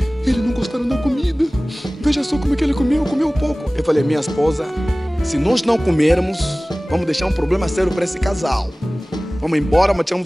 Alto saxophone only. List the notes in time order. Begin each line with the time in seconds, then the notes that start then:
0.01 A4
0.30 B4
0.91 D#5
2.15 F#4
2.45 A4
2.75 B4
2.93 D5
3.36 D#5
3.55 D5
3.67 B4
4.16 A4
4.59 F#4
5.08 F4
5.20 E4
5.68 F#4
6.10 F#5
6.29 F5
6.42 E5
6.71 D5
6.89 C5
7.21 B4
7.50 A4
7.81 F#4
9.74 F#5
9.91 F5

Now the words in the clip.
Ele não gostaram da comida. Veja só como é que ele comeu, comeu pouco. Eu falei: Minha esposa, se nós não comermos, vamos deixar um problema sério para esse casal. Vamos embora, mas